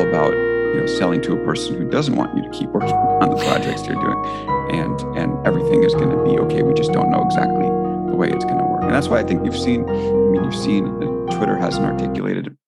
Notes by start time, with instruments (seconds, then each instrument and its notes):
Already playing: harp A#1 A#3 C4, clarinet A#4
0.09 harp F4
0.37 harp C4
0.65 harp D#4
0.96 harp G#4
1.27 harp F4
1.57 harp D#4
1.89 harp F4
2.19 harp D#4 G#4 G#5
2.51 harp F4
2.80 harp G#1 F#4 F#5
3.09 harp C#4
3.40 harp B3
3.70 harp C#4
3.96 harp G#3 C#5 C#6
4.23 harp C#4
4.47 harp C#2 B4 B5
4.73 harp C#4
4.99 harp B3
5.22 harp C#4
5.45 harp E3 A#4 A#5
5.70 harp C#4
5.93 harp D#1 D#2 G#4 G#5
6.18 harp C#4
6.42 harp A#3
6.66 harp C#4
6.89 harp F#3 F#4 F#5
7.13 harp C#4
7.35 harp A#3 F4 F5
7.59 harp C#4
7.84 harp D#4
8.08 harp F4
8.31 harp D#4 F#4 F#5
8.56 harp C#4
8.81 harp F1 F2 D#4 D#5
9.10 harp C4
9.36 harp A#3
9.63 harp C4
9.87 harp G3 A#4 A#5
10.14 harp C4
10.36 harp A#1 G#4 G#5
10.60 harp C4
10.84 harp A#3
11.06 harp C4
11.27 harp F3 G4 G5
11.52 harp C4
11.72 harp C2 F4 F5
11.96 harp C4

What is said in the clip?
about you know selling to a person who doesn't want you to keep working on the projects you're doing, and and everything is going to be okay. We just don't know exactly the way it's going to work. And that's why I think you've seen, I mean, you've seen uh, Twitter hasn't articulated